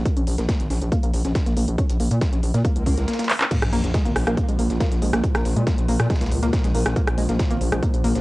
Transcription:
0.06 kick, closed hi-hat
0.17 analog synth bass A#1, synth arpeggio sound C#4, closed hi-hat
0.27 analog synth bass A#1, closed hi-hat, open hi-hat
0.38 analog synth bass A#1, synth arpeggio sound A#3, snare, closed hi-hat
0.49 synth arpeggio sound A#3, kick, snare, closed hi-hat
0.60 analog synth bass G#1, closed hi-hat
0.70 analog synth bass A#1, synth arpeggio sound C#4, snare, closed hi-hat, open hi-hat
0.82 analog synth bass A#1, closed hi-hat
0.92 synth arpeggio sound A#3, kick, closed hi-hat
1.03 analog synth bass A#1, synth arpeggio sound A#3, closed hi-hat
1.14 analog synth bass A#1, closed hi-hat, open hi-hat
1.25 analog synth bass A#1, synth arpeggio sound C#4, snare, closed hi-hat
1.35 kick, snare, closed hi-hat
1.46 analog synth bass A#1, synth arpeggio sound A#3, snare, closed hi-hat
1.57 analog synth bass A#1, synth arpeggio sound A#3, closed hi-hat, open hi-hat
1.68 analog synth bass A#1, closed hi-hat
1.78 synth arpeggio sound C#4, kick, closed hi-hat
1.89 analog synth bass A#1, closed hi-hat
2.00 analog synth bass A#1, synth arpeggio sound A#3, open hi-hat
2.11 analog synth bass A#2, synth arpeggio sound A#3, closed hi-hat
2.21 kick, snare, closed hi-hat
2.33 analog synth bass A#1, synth arpeggio sound C#4, closed hi-hat
2.43 analog synth bass A#1, closed hi-hat, open hi-hat
2.54 analog synth bass A#2, synth arpeggio sound A#3, snare, closed hi-hat
2.65 synth arpeggio sound A#3, kick, closed hi-hat, swell
2.76 analog synth bass C#2, closed hi-hat
2.86 analog synth bass C#2, synth arpeggio sound C#4, kick, closed hi-hat, open hi-hat
2.97 analog synth bass C#2, snare, closed hi-hat
3.08 synth arpeggio sound A#3, snare, closed hi-hat
3.13 snare, closed hi-hat
3.19 synth arpeggio sound A#3, snare, closed hi-hat
3.24 snare, closed hi-hat
3.29 clap, closed hi-hat, open hi-hat
3.41 synth arpeggio sound C#4, snare, clap, closed hi-hat
3.51 synth drone A#2 F3, synth arpeggio sound A#3, kick, closed hi-hat, crash, sub drop
3.62 analog synth bass A#1, cross-stick, closed hi-hat
3.73 analog synth bass A#1, synth arpeggio sound A#3, closed hi-hat, open hi-hat
3.84 analog synth bass A#1, snare, closed hi-hat
3.94 synth arpeggio sound G#3, kick, snare, closed hi-hat
4.05 analog synth bass G#1, synth arpeggio sound A#3, closed hi-hat
4.16 analog synth bass A#1, cross-stick, snare, closed hi-hat, open hi-hat
4.27 analog synth bass A#1, synth arpeggio sound A#3, cross-stick, closed hi-hat
4.37 kick, closed hi-hat
4.48 analog synth bass A#1, synth arpeggio sound G#3, closed hi-hat
4.59 analog synth bass A#1, synth arpeggio sound A#3, closed hi-hat, open hi-hat
4.70 analog synth bass A#1, snare, closed hi-hat
4.80 synth arpeggio sound A#3, kick, snare, closed hi-hat
4.92 analog synth bass A#1, snare, closed hi-hat
5.02 analog synth bass A#1, synth arpeggio sound G#3, closed hi-hat, open hi-hat
5.13 analog synth bass A#1, synth arpeggio sound A#3, cross-stick, snare, closed hi-hat
5.24 kick, closed hi-hat
5.35 analog synth bass A#1, synth arpeggio sound A#3, cross-stick, snare, closed hi-hat
5.45 analog synth bass A#1, snare, closed hi-hat, open hi-hat
5.56 analog synth bass A#2, synth arpeggio sound G#3, closed hi-hat
5.67 synth arpeggio sound A#3, kick, snare, closed hi-hat
5.78 analog synth bass A#1, closed hi-hat
5.88 analog synth bass A#1, synth arpeggio sound A#3, closed hi-hat, open hi-hat
6.00 analog synth bass A#2, cross-stick, snare, closed hi-hat
6.10 synth arpeggio sound G#3, kick, snare, closed hi-hat
6.16 snare, closed hi-hat
6.21 analog synth bass C#2, synth arpeggio sound A#3, snare, closed hi-hat
6.26 snare, closed hi-hat
6.31 analog synth bass C#2, closed hi-hat, open hi-hat
6.43 analog synth bass C#2, synth arpeggio sound A#3, snare, closed hi-hat
6.53 kick, snare, closed hi-hat
6.64 analog synth bass A#1, synth arpeggio sound G#3, snare, closed hi-hat
6.75 analog synth bass A#1, synth arpeggio sound A#3, closed hi-hat, open hi-hat
6.86 analog synth bass A#1, cross-stick, snare, closed hi-hat
6.96 synth arpeggio sound A#3, kick, closed hi-hat
7.07 analog synth bass A#1, cross-stick, closed hi-hat
7.18 analog synth bass A#1, synth arpeggio sound G#3, closed hi-hat, open hi-hat
7.29 analog synth bass A#1, synth arpeggio sound A#3, snare, closed hi-hat
7.39 kick, snare, closed hi-hat
7.51 analog synth bass G#1, synth arpeggio sound A#3, closed hi-hat
7.61 analog synth bass A#1, closed hi-hat, open hi-hat
7.72 analog synth bass A#1, synth arpeggio sound G#3, cross-stick, closed hi-hat
7.83 synth arpeggio sound A#3, kick, closed hi-hat
7.94 analog synth bass A#1, closed hi-hat
8.04 analog synth bass A#1, synth arpeggio sound A#3, closed hi-hat, open hi-hat
8.15 analog synth bass A#1, snare, closed hi-hat

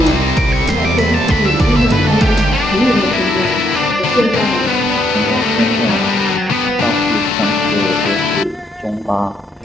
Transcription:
Already playing: distorted electric guitar C3 G3 C4 E4
0.07 picked electric bass C2, open hi-hat
0.37 picked electric bass C2, lead electric guitar D6, kick, open hi-hat
0.53 lead electric guitar C#6
0.67 picked electric bass E2, distorted electric guitar C3 G3 C4 E4, lead electric guitar C6, snare, open hi-hat
0.85 lead electric guitar D6
0.98 lead electric guitar B5, open hi-hat
1.14 lead electric guitar A5
1.28 picked electric bass D2, distorted electric guitar D3 F#3 A3 D4, lead electric guitar B5, kick, open hi-hat
1.33 distorted electric guitar D4
1.46 lead electric guitar E5
1.60 picked electric bass D2, lead electric guitar D5, kick, open hi-hat
1.75 lead electric guitar E5, mid tom
1.91 picked electric bass D3, lead electric guitar B4, mid tom, open hi-hat
2.07 lead electric guitar A4
2.21 picked electric bass D3, distorted electric guitar D3 F#3 A3 D4, lead electric guitar G4, kick, open hi-hat
2.37 snare
2.51 distorted electric guitar G2 D3 G3 B3 D4, lead electric guitar D4
2.97 distorted electric guitar G3 B3 D4
3.11 distorted electric guitar G2 D3 G3 B3 D4, lead electric guitar E4
3.42 distorted electric guitar D3 G3 B3 D4, lead electric guitar E4
3.58 distorted electric guitar G3 B3 D4
3.75 lead electric guitar D4
3.89 muted distorted electric guitar stroke
4.04 distorted electric guitar D3 G3 B3 D4
4.20 muted distorted electric guitar stroke
4.34 distorted electric guitar G2 D3 G3 B3 D4, lead electric guitar C4
4.65 distorted electric guitar D3 G3 B3 D4, lead electric guitar B3
4.81 distorted electric guitar G3 B3 D4
4.95 distorted electric guitar G2 D3 G3 B3 D4
5.41 distorted electric guitar G3 B3 D4, lead electric guitar A3
5.56 distorted electric guitar G2 D3 G3 B3 D4
5.88 distorted electric guitar D3 G3 B3 D4, lead electric guitar G3
6.03 distorted electric guitar G3 B3 D4
6.29 lead electric guitar F#3
6.35 muted distorted electric guitar stroke
6.50 distorted electric guitar D3 G3 B3 D4, lead electric guitar B3
6.65 muted distorted electric guitar stroke
6.79 distorted electric guitar G2 D3 G3 B3 D4, lead electric guitar D4
7.10 distorted electric guitar D3 F#3 A3 D4
7.26 distorted electric guitar F#3 A3 D4
7.42 distorted electric guitar D3 F#3 A3 D4, lead electric guitar D4
7.88 distorted electric guitar F#3 A3 D4
8.03 distorted electric guitar D3 F#3 A3 D4, lead electric guitar E4
8.33 distorted electric guitar D3 F#3 A3 D4

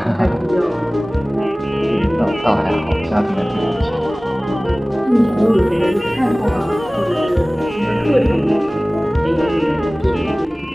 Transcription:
0.24 tuba D#2, flugelhorn A#4, clarinet A#4, kick
0.37 flugelhorn B4, clarinet B4
0.46 trombone G3, euphonium D#4, clarinet A#4, flugelhorn A#4, snare
0.57 clarinet G#4, flugelhorn G#4, snare
0.68 tuba A#1, clarinet A#4, flugelhorn A#4, snare
0.92 trombone G3, euphonium D#4, flugelhorn G#4, clarinet G#4, snare
1.02 clarinet G4, flugelhorn G4
1.10 tuba C#2, flugelhorn A#4, clarinet A#4, kick
1.23 flugelhorn G#4 A#4, clarinet A#4
1.33 trombone G#3, flugelhorn G4, clarinet G4
1.38 euphonium E4
1.54 tuba C#2, flugelhorn G#4, clarinet G#4
1.60 snare
1.80 trombone G#3, euphonium E4, snare
1.99 tuba D#2, flugelhorn A#4, clarinet A#4
2.04 kick
2.09 flugelhorn B4, clarinet B4
2.21 trombone G3, clarinet A#4, flugelhorn A#4
2.26 euphonium D#4, snare
2.33 clarinet G#4, flugelhorn G#4, snare
2.45 tuba D#2, clarinet A#4, flugelhorn A#4, snare
2.66 trombone G3, euphonium D#4, clarinet G#4, flugelhorn G#4
2.70 snare
2.77 clarinet G4, flugelhorn G4
2.90 tuba E2, clarinet A#4, flugelhorn A#4, kick
3.00 clarinet G#4, flugelhorn G#4, snare
3.10 trombone G#3, clarinet G4, flugelhorn G4
3.15 euphonium E4, snare
3.26 snare
3.32 clarinet G#4
3.37 tuba B1, flugelhorn G#4, snare
3.48 snare
3.57 trombone G#3, euphonium E4, snare
3.71 snare
3.76 clarinet A#4, flugelhorn A#4
3.80 tuba D#2, kick
3.87 clarinet B4
3.91 flugelhorn B4
3.98 trombone G3, clarinet A#4, flugelhorn A#4
4.02 euphonium D#4, snare
4.10 flugelhorn G#4, clarinet G#4, snare
4.20 flugelhorn A#4, clarinet A#4
4.25 tuba C2, snare
4.41 flugelhorn G#4, clarinet G#4
4.46 trombone G3, euphonium D#4, snare
4.53 clarinet G4, flugelhorn G4
4.64 flugelhorn A#4, clarinet A#4
4.69 tuba C#2, kick
4.76 clarinet G#4, flugelhorn G#4
4.86 clarinet G4, flugelhorn G4
4.91 trombone G#3, euphonium E4, snare
5.08 clarinet G#4, flugelhorn G#4
5.14 tuba G#1, snare
5.35 trombone G#3, euphonium E4, snare
5.54 tuba D#2, clarinet A#4, flugelhorn A#4
5.59 kick
5.66 clarinet B4, flugelhorn B4
5.77 trombone G3, clarinet A#4, flugelhorn A#4
5.83 euphonium D#4, snare
5.87 clarinet G#4
5.92 flugelhorn G#4, snare
5.98 clarinet A#4
6.03 tuba A#1, flugelhorn A#4, snare
6.24 trombone G3, euphonium D#4, flugelhorn G#4, clarinet G#4
6.34 flugelhorn G4, clarinet G4
6.43 flugelhorn A#4 B4, clarinet A#4 B4
6.47 tuba D#2, kick
6.57 flugelhorn G4, clarinet G4, snare
6.68 trombone G3, euphonium D#4, flugelhorn G#4, clarinet G#4, snare
6.79 flugelhorn A#4, clarinet A#4, snare
6.89 tuba A#1, flugelhorn C#5, clarinet C#5, snare
7.04 snare
7.11 trombone G3, flugelhorn D#5, clarinet D#5
7.15 euphonium D#4, snare
7.27 snare
7.34 tuba D#2, clarinet A#4, flugelhorn A#4, kick
7.44 clarinet B4, flugelhorn B4
7.56 trombone G3, flugelhorn A#4, clarinet A#4
7.60 euphonium D#4, snare
7.69 clarinet G#4, flugelhorn G#4, snare
7.79 tuba A#1, flugelhorn A#4, clarinet A#4, snare
8.01 trombone G3, euphonium D#4, clarinet G#4, snare
8.05 flugelhorn G#4
8.12 clarinet G4, flugelhorn G4
8.22 tuba C#2, clarinet A#4, flugelhorn A#4, kick
8.34 clarinet G#4, flugelhorn G#4
8.46 trombone G#3, euphonium E4, clarinet G4, flugelhorn G4, snare
8.60 snare
8.68 tuba G#1, flugelhorn G#4, clarinet G#4, snare
8.92 trombone G#3, euphonium E4
9.13 tuba D#2, clarinet A#4, flugelhorn A#4, kick
9.25 clarinet B4, flugelhorn B4
9.36 trombone G3, euphonium D#4, clarinet A#4, flugelhorn A#4, snare
9.47 clarinet G#4, flugelhorn G#4, snare
9.57 tuba D#2, clarinet A#4, flugelhorn A#4, snare
9.79 trombone G3, euphonium D#4, flugelhorn G#4, clarinet G#4, snare
9.91 clarinet G4, flugelhorn G4
10.02 tuba E2, clarinet A#4, flugelhorn A#4, kick
10.13 clarinet G#4, flugelhorn G#4, snare
10.24 trombone G#3, euphonium E4, clarinet G4, flugelhorn G4, snare
10.38 snare

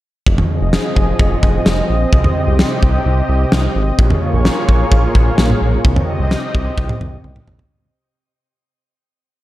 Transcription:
0.27 analog synth bass F1, analog synth pad F3 C4 G#4 D#5, kick
0.38 mid tom
0.61 analog synth bass F1
0.73 snare
0.96 analog synth bass F1, kick
1.19 analog synth bass F1, kick
1.43 analog synth bass F1, kick
1.66 analog synth bass F1, snare
1.89 analog synth bass A#1
2.13 analog synth bass C2, analog synth pad C3 G4, kick
2.24 mid tom
2.48 analog synth bass C2
2.59 snare
2.83 analog synth bass C2, kick
3.06 analog synth bass C2
3.29 analog synth bass C2
3.52 analog synth bass C2, snare
3.75 analog synth bass G#1
3.99 analog synth bass A#1, analog synth pad A#3 F4 G#4 C#5, kick
4.10 mid tom
4.34 analog synth bass A#1
4.45 snare
4.69 analog synth bass A#1, kick
4.92 analog synth bass A#1, kick
5.15 analog synth bass A#1, kick
5.38 analog synth bass A#1, snare
5.50 mid tom
5.61 analog synth bass A#1
5.85 analog synth bass C2, analog synth pad C3 C4 G4 D#5, kick
5.96 mid tom
6.20 analog synth bass C2
6.31 snare
6.55 analog synth bass C2, kick
6.78 analog synth bass C2, kick
6.89 mid tom
7.01 analog synth bass C2, mid tom
7.24 analog synth bass C2, high tom
7.36 mid tom
7.47 analog synth bass A#1, mid tom
7.59 floor tom

